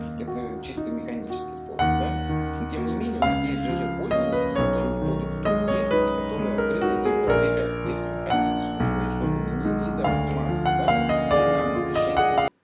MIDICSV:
0, 0, Header, 1, 2, 480
1, 0, Start_track
1, 0, Key_signature, -6, "minor"
1, 0, Tempo, 1025641
1, 848, Time_signature, 12, 3, 24, 8
1, 848, Tempo, 938967
1, 1808, Tempo, 899550
1, 3248, Tempo, 934579
1, 3728, Tempo, 1011804
1, 4208, Tempo, 891530
1, 4688, Tempo, 846262
1, 6533, End_track
2, 0, Start_track
2, 0, Title_t, "Grand piano"
2, 0, Program_c, 0, 0
2, 0, Control_c, 0, 64, 127
2, 0, Note_on_c, 0, 39, 58
2, 0, Note_on_c, 0, 51, 49
2, 0, Note_on_c, 0, 58, 47
2, 0, Note_on_c, 0, 75, 74
2, 121, Note_off_c, 0, 75, 0
2, 129, Note_on_c, 0, 66, 50
2, 267, Note_off_c, 0, 58, 0
2, 362, Note_on_c, 0, 63, 47
2, 511, Note_off_c, 0, 66, 0
2, 608, Note_on_c, 0, 66, 51
2, 755, Note_off_c, 0, 63, 0
2, 828, Note_off_c, 0, 39, 0
2, 838, Note_on_c, 0, 78, 98
2, 846, Note_off_c, 0, 66, 0
2, 848, Note_on_c, 0, 39, 67
2, 855, Control_c, 0, 64, 0
2, 861, Note_off_c, 0, 51, 0
2, 934, Control_c, 0, 64, 127
2, 1095, Note_on_c, 0, 51, 54
2, 1338, Note_on_c, 0, 58, 47
2, 1340, Note_on_c, 0, 66, 47
2, 1479, Note_off_c, 0, 51, 0
2, 1553, Note_off_c, 0, 39, 0
2, 1555, Note_off_c, 0, 58, 0
2, 1556, Note_off_c, 0, 66, 0
2, 1568, Note_off_c, 0, 78, 0
2, 1569, Note_on_c, 0, 77, 91
2, 1579, Note_on_c, 0, 37, 65
2, 1583, Control_c, 0, 64, 0
2, 1672, Control_c, 0, 64, 127
2, 1810, Note_on_c, 0, 53, 53
2, 2031, Note_on_c, 0, 75, 89
2, 2042, Note_off_c, 0, 77, 0
2, 2042, Note_on_c, 0, 58, 41
2, 2045, Note_on_c, 0, 61, 49
2, 2147, Note_on_c, 0, 71, 76
2, 2155, Note_off_c, 0, 75, 0
2, 2187, Note_off_c, 0, 53, 0
2, 2257, Note_off_c, 0, 58, 0
2, 2258, Note_off_c, 0, 61, 0
2, 2261, Note_off_c, 0, 37, 0
2, 2270, Note_on_c, 0, 73, 94
2, 2272, Note_off_c, 0, 71, 0
2, 2283, Note_on_c, 0, 35, 65
2, 2287, Control_c, 0, 64, 0
2, 2370, Control_c, 0, 64, 127
2, 2517, Note_on_c, 0, 51, 52
2, 2749, Note_on_c, 0, 75, 88
2, 2757, Note_off_c, 0, 73, 0
2, 2761, Note_on_c, 0, 56, 57
2, 2868, Note_on_c, 0, 73, 85
2, 2878, Note_off_c, 0, 75, 0
2, 2908, Note_off_c, 0, 51, 0
2, 2991, Note_on_c, 0, 71, 97
2, 2998, Note_off_c, 0, 73, 0
2, 3002, Note_on_c, 0, 63, 52
2, 3151, Note_off_c, 0, 56, 0
2, 3249, Note_on_c, 0, 56, 58
2, 3347, Note_on_c, 0, 70, 76
2, 3354, Note_off_c, 0, 71, 0
2, 3383, Note_off_c, 0, 63, 0
2, 3466, Note_on_c, 0, 66, 90
2, 3471, Note_off_c, 0, 70, 0
2, 3478, Note_on_c, 0, 63, 56
2, 3590, Note_on_c, 0, 68, 79
2, 3593, Note_off_c, 0, 66, 0
2, 3625, Note_off_c, 0, 56, 0
2, 3702, Note_on_c, 0, 34, 74
2, 3707, Note_off_c, 0, 35, 0
2, 3715, Note_on_c, 0, 70, 94
2, 3722, Note_off_c, 0, 68, 0
2, 3726, Note_off_c, 0, 63, 0
2, 3735, Control_c, 0, 64, 0
2, 3831, Control_c, 0, 64, 127
2, 3976, Note_on_c, 0, 53, 55
2, 4193, Note_on_c, 0, 78, 93
2, 4201, Note_off_c, 0, 70, 0
2, 4205, Note_on_c, 0, 58, 48
2, 4207, Note_on_c, 0, 62, 53
2, 4358, Note_off_c, 0, 53, 0
2, 4417, Note_off_c, 0, 34, 0
2, 4429, Note_off_c, 0, 58, 0
2, 4431, Note_off_c, 0, 62, 0
2, 4458, Note_on_c, 0, 35, 76
2, 4461, Control_c, 0, 64, 0
2, 4550, Control_c, 0, 64, 127
2, 4692, Note_on_c, 0, 51, 59
2, 4926, Note_on_c, 0, 56, 54
2, 4929, Note_on_c, 0, 63, 52
2, 5072, Note_off_c, 0, 51, 0
2, 5139, Note_off_c, 0, 56, 0
2, 5141, Note_off_c, 0, 63, 0
2, 5144, Note_off_c, 0, 35, 0
2, 5152, Note_on_c, 0, 77, 79
2, 5155, Note_off_c, 0, 78, 0
2, 5162, Note_on_c, 0, 38, 71
2, 5172, Control_c, 0, 64, 0
2, 5271, Control_c, 0, 64, 127
2, 5404, Note_on_c, 0, 53, 61
2, 5498, Note_on_c, 0, 78, 90
2, 5509, Note_off_c, 0, 77, 0
2, 5625, Note_off_c, 0, 78, 0
2, 5626, Note_on_c, 0, 77, 94
2, 5639, Note_on_c, 0, 58, 56
2, 5746, Note_on_c, 0, 75, 88
2, 5749, Note_off_c, 0, 77, 0
2, 5780, Note_off_c, 0, 53, 0
2, 5868, Note_on_c, 0, 74, 106
2, 5870, Note_off_c, 0, 75, 0
2, 5879, Note_on_c, 0, 68, 62
2, 6024, Note_off_c, 0, 58, 0
2, 6120, Note_on_c, 0, 65, 63
2, 6235, Note_on_c, 0, 75, 93
2, 6241, Note_off_c, 0, 74, 0
2, 6271, Note_off_c, 0, 68, 0
2, 6356, Note_on_c, 0, 78, 105
2, 6362, Note_off_c, 0, 75, 0
2, 6369, Note_on_c, 0, 68, 57
2, 6475, Note_on_c, 0, 77, 85
2, 6481, Note_off_c, 0, 78, 0
2, 6510, Note_off_c, 0, 65, 0
2, 6533, Note_off_c, 0, 38, 0
2, 6533, Note_off_c, 0, 68, 0
2, 6533, Note_off_c, 0, 77, 0
2, 6533, End_track
0, 0, End_of_file